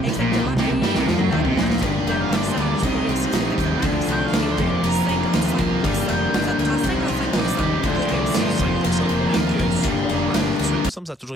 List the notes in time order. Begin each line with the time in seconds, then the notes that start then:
Already playing: C4 G4 G5
0.05 muted fingered electric bass stroke, muted overdriven electric guitar stroke, muted distorted electric guitar stroke, snare
0.16 A#1
0.20 A#2
0.32 snare
0.44 C2 C3
0.55 C2 C3, snare
0.59 C3
0.70 C2 C3
0.81 G2 G3, snare
0.95 C2 C3, snare
1.07 F2 F3, snare
1.17 F#2 F#3, mid tom
1.32 D#2 D#3, floor tom
1.44 C2 C3, floor tom
1.57 A#1 A#2, snare
1.70 snare
1.82 G1 G2 D3 G3 A#3 D4, kick, ride
2.05 F1 A#3 G5, ride
2.21 F5
2.31 G1 D4 D5, snare, ride
2.48 C5
2.57 D2 A#3 D5, ride
2.82 C2 C3 G3 C4 D#4 D#5, kick, ride
3.07 C2 C4, ride
3.22 snare
3.33 A#1 D#4, snare, ride
3.58 D#2 G4, kick, ride
3.82 D2 D3 F3 A3 D4, kick, ride
4.08 C2 A3 G5, ride
4.25 F5
4.32 D2 D4, snare, ride
4.40 D5
4.51 C5
4.58 F1 F2 C3 F3 A#3 C4, kick, ride
4.67 D5
4.83 F1 A#4, ride
4.89 A#4
5.07 F1 A#3, ride
5.33 D#2 F4 A#4 D5, snare, ride
5.58 C2 A#4 C5 F5, kick, ride
5.82 G1 G2 D3 G3 A#3 D4 D5 G5, kick, ride
6.09 F1 A#3 G5, ride
6.34 G1 D4, snare, ride
6.58 D2 A#3, ride
6.84 C2 C3 G3 C4 D#4, kick, ride
7.08 C2 C4, ride
7.22 snare
7.33 A#1 D#4 D5, snare, ride
7.58 D#2 G4, kick, ride
7.83 D2 D3 F3 A3 D4 C5, kick, ride
8.09 C2 A3, ride
8.14 D5
8.34 G2 D4, snare, ride
8.39 C5
8.58 F1 F2 C3 F3 A#3 C4, kick, ride
8.84 F1 A#4, ride
9.09 F1 A#3, ride
9.34 D#2 F4, snare, ride
9.59 F#1 A#4, kick, ride
9.83 G1 G2 D3 G3 A#3 D4 G4, kick, ride
9.88 D5
10.09 F1 A#3, ride
10.34 G1 D4, snare, ride
10.59 D2 A#3, ride
10.82 C2 C3 C4 D#4 D5, kick, ride
10.86 G3